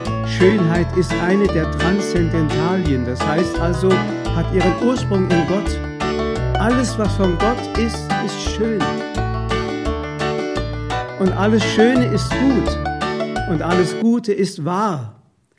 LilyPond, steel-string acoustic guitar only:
\new Staff \with { instrumentName = "Steel-string acoustic guitar" } { \time 4/4 \key d \major \tempo 4 = 171 << { r4 <e a cis' e'>4 r4 <e a cis' e'>8 <cis' e'>8 | r4 <d a d' fis'>4 r4 <d a d' fis'>8 <d' fis'>8 | r4 <d gis b e'>8 <b e'>8 r4 <d gis b e'>8 <b e'>8 | r4 <e g cis' e'>8 <cis' e'>8 r4 <e g cis' e'>4 |
r4 <a d' fis'>4 r2 | r4 <g b d' g'>8 <d' g'>8 r4 <g b d' g'>4 | r4 <d a d' fis'>8 <d' fis'>8 r4 <d a d' fis'>8 <d' fis'>8 | r4 <d a d' fis'>8 <d' fis'>8 r2 |
r4 <e a cis' e'>8 <cis' e'>8 r4 <e a cis' e'>4 | r4 <d a d' fis'>4 r4 <d a d' fis'>4 | } \\ { a,2 e,2 | d2 a,2 | e,2 b,2 | a,2 e,2 |
d2 b,4 a,4 | g,2 d2 | d2 a,2 | d2 d4 b,4 |
a,2 e,2 | d2 a,2 | } >> }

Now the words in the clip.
Schönheit ist eine der Transzendentalien, das heißt also, hat ihren Ursprung in Gott. Alles, was von Gott ist, ist schön. Und alles Schöne ist gut und alles Gute ist wahr.